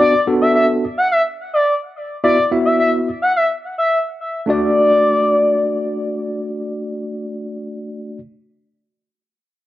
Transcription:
0.00 0.13 B3 medium
0.00 0.13 D4 medium
0.00 0.13 F#4 medium
0.00 0.14 D5 medium
0.00 0.20 D5 loud
0.27 0.84 B3 medium
0.27 0.84 D4 medium
0.27 0.84 F#4 medium
0.27 0.84 A4 medium
0.42 0.52 E5 medium
0.55 0.66 E5 medium
0.98 1.08 F#5 medium
1.12 1.22 E5 medium
1.54 1.74 D5 medium
2.23 2.38 B3 medium
2.23 2.38 E4 medium
2.23 2.38 F#4 medium
2.23 2.44 D5 loud
2.23 2.38 E5 medium
2.51 3.08 B3 medium
2.51 3.08 E4 medium
2.51 3.08 F#4 medium
2.51 3.08 E5 medium
2.66 2.76 E5 medium
2.80 2.90 E5 medium
3.22 3.32 F#5 medium
3.36 3.46 E5 medium
3.78 3.98 E5 medium
4.46 8.17 A3 medium
4.46 8.18 D4 medium
4.46 8.19 F#4 medium
4.46 6.12 D5 medium
4.46 8.19 D5 medium

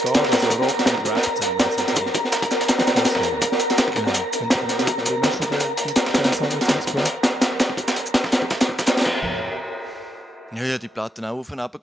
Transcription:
0.00 9.25 A#4 medium
0.00 9.25 A#5 medium
0.06 closed hi-hat soft
0.15 snare loud
0.15 closed hi-hat medium
0.15 shaker medium
0.25 snare soft
0.25 snare loud
0.32 snare loud
0.32 closed hi-hat medium
0.32 shaker medium
0.42 snare medium
0.42 closed hi-hat medium
0.50 kick loud
0.50 closed hi-hat medium
0.50 shaker medium
0.62 snare soft
0.68 closed hi-hat medium
0.68 shaker medium
0.79 snare soft
0.79 closed hi-hat soft
0.86 snare loud
0.86 closed hi-hat medium
0.86 shaker medium
0.98 kick loud
1.05 kick medium
1.05 closed hi-hat medium
1.05 shaker medium
1.15 snare medium
1.15 snare soft
1.23 closed hi-hat medium
1.23 shaker medium
1.42 closed hi-hat medium
1.42 shaker medium
1.60 snare loud
1.60 closed hi-hat medium
1.60 shaker medium
1.78 snare soft
1.78 closed hi-hat medium
1.78 shaker medium
1.88 snare soft
1.88 closed hi-hat soft
1.96 kick loud
1.96 closed hi-hat medium
1.96 shaker medium
2.06 snare soft
2.14 kick medium
2.14 closed hi-hat medium
2.14 shaker medium
2.24 snare soft
2.32 snare loud
2.32 closed hi-hat medium
2.32 shaker medium
2.42 kick medium
2.42 closed hi-hat medium
2.51 snare medium
2.51 snare soft
2.51 shaker medium
2.61 snare medium
2.61 closed hi-hat medium
2.68 snare loud
2.68 closed hi-hat medium
2.68 shaker medium
2.79 snare loud
2.79 closed hi-hat medium
2.87 snare loud
2.87 closed hi-hat medium
2.87 shaker medium
2.96 snare loud
2.96 closed hi-hat medium
2.96 closed hi-hat soft
3.05 snare loud
3.05 closed hi-hat medium
3.05 shaker medium
3.15 snare soft
3.15 snare loud
3.23 closed hi-hat medium
3.23 shaker medium
3.42 kick loud
3.42 closed hi-hat medium
3.42 shaker medium
3.52 snare soft
3.60 closed hi-hat medium
3.60 shaker medium
3.70 snare soft
3.70 closed hi-hat soft
3.78 snare loud
3.78 closed hi-hat medium
3.78 shaker medium
3.88 kick medium
3.96 kick medium
3.96 closed hi-hat medium
4.07 snare soft
4.14 closed hi-hat medium
4.14 shaker medium
4.33 closed hi-hat medium
4.33 shaker medium
4.50 snare loud
4.50 closed hi-hat medium
4.50 shaker medium
4.69 snare soft
4.69 closed hi-hat medium
4.69 shaker medium
4.79 snare soft
4.79 closed hi-hat soft
4.87 kick loud
4.87 closed hi-hat medium
4.87 shaker medium
4.98 snare soft
5.06 closed hi-hat medium
5.06 shaker medium
5.23 snare loud
5.23 closed hi-hat medium
5.23 shaker medium
5.34 kick medium
5.41 kick loud
5.41 snare medium
5.41 closed hi-hat medium
5.41 shaker medium
5.51 snare soft
5.51 snare medium
5.60 closed hi-hat medium
5.60 shaker medium
5.77 closed hi-hat medium
5.77 shaker medium
5.88 closed hi-hat soft
5.96 snare loud
5.96 closed hi-hat medium
5.96 shaker medium
6.06 snare soft
6.06 snare loud
6.14 snare loud
6.14 closed hi-hat medium
6.14 shaker medium
6.24 snare loud
6.24 closed hi-hat medium
6.32 kick loud
6.32 closed hi-hat medium
6.32 shaker medium
6.42 snare soft
6.50 closed hi-hat medium
6.50 shaker medium
6.61 snare soft
6.61 closed hi-hat soft
6.68 snare loud
6.68 closed hi-hat medium
6.68 shaker medium
6.79 kick medium
6.87 kick medium
6.87 closed hi-hat medium
6.87 shaker medium
6.97 snare medium
6.97 snare soft
7.05 closed hi-hat medium
7.05 shaker medium
7.23 snare loud
7.23 closed hi-hat medium
7.23 shaker medium
7.41 snare loud
7.41 closed hi-hat medium
7.41 shaker medium
7.60 snare loud
7.60 closed hi-hat medium
7.60 shaker medium
7.70 kick medium
7.77 kick medium
7.77 closed hi-hat medium
7.77 shaker medium
7.88 snare soft
7.88 snare loud
7.88 shaker medium
7.96 closed hi-hat medium
8.06 shaker medium
8.14 snare loud
8.14 closed hi-hat medium
8.24 kick medium
8.24 snare loud
8.32 snare loud
8.32 closed hi-hat medium
8.32 shaker medium
8.42 kick medium
8.50 kick medium
8.50 snare loud
8.50 closed hi-hat medium
8.61 snare loud
8.61 closed hi-hat medium
8.61 shaker medium
8.69 kick medium
8.79 kick medium
8.79 snare loud
8.79 closed hi-hat medium
8.79 shaker medium
8.86 snare loud
8.86 closed hi-hat medium
8.86 shaker medium
8.97 snare medium
8.97 closed hi-hat medium
9.01 snare medium
9.01 closed hi-hat medium
9.01 crash medium
9.06 kick loud

